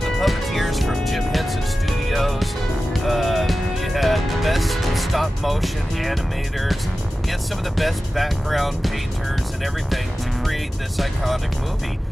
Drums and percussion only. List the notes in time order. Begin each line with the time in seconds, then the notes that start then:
0.01 closed hi-hat
0.14 closed hi-hat
0.27 kick, snare, clap
0.41 closed hi-hat
0.54 open hi-hat
0.67 closed hi-hat
0.81 kick, closed hi-hat
0.95 closed hi-hat
1.08 closed hi-hat
1.21 closed hi-hat
1.35 kick, snare, clap
1.48 closed hi-hat
1.61 closed hi-hat
1.75 closed hi-hat
1.88 kick, closed hi-hat
2.02 closed hi-hat
2.15 closed hi-hat
2.28 closed hi-hat
2.42 kick, snare, clap
2.56 closed hi-hat
2.69 open hi-hat
2.82 closed hi-hat
2.96 kick, closed hi-hat
3.09 closed hi-hat
3.23 closed hi-hat
3.36 closed hi-hat
3.49 kick, snare, clap
3.62 closed hi-hat
3.76 closed hi-hat
3.89 closed hi-hat
4.03 kick, clap
4.16 clap
4.30 clap
4.43 clap
4.56 kick, clap
4.70 clap
4.83 clap
4.97 clap
5.10 kick, closed hi-hat
5.23 closed hi-hat
5.37 closed hi-hat
5.50 closed hi-hat
5.63 kick, snare, clap
5.77 closed hi-hat
5.90 closed hi-hat
6.04 closed hi-hat
6.17 kick, closed hi-hat
6.31 closed hi-hat
6.44 closed hi-hat
6.57 closed hi-hat
6.70 kick, snare, clap
6.85 closed hi-hat
6.98 closed hi-hat
7.10 closed hi-hat
7.24 kick, closed hi-hat
7.38 closed hi-hat
7.51 closed hi-hat
7.64 closed hi-hat
7.77 kick, snare, clap
7.91 closed hi-hat
8.04 closed hi-hat
8.17 closed hi-hat
8.31 kick, closed hi-hat
8.45 closed hi-hat
8.58 closed hi-hat
8.71 closed hi-hat
8.84 kick, snare, clap
8.98 closed hi-hat
9.11 closed hi-hat
9.24 closed hi-hat
9.38 kick, closed hi-hat
9.51 closed hi-hat
9.65 closed hi-hat
9.78 closed hi-hat
9.92 kick, snare, clap
10.05 closed hi-hat
10.18 closed hi-hat
10.31 closed hi-hat
10.45 kick, closed hi-hat
10.59 closed hi-hat
10.72 closed hi-hat
10.85 closed hi-hat
10.99 kick, snare, clap
11.13 closed hi-hat
11.26 closed hi-hat
11.39 closed hi-hat
11.52 kick, closed hi-hat
11.66 closed hi-hat
11.79 closed hi-hat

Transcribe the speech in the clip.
the puppeteers from Jim Henson Studios. Uh, you had the best stop motion animators you had some of the best background painters and everything to create this iconic movie.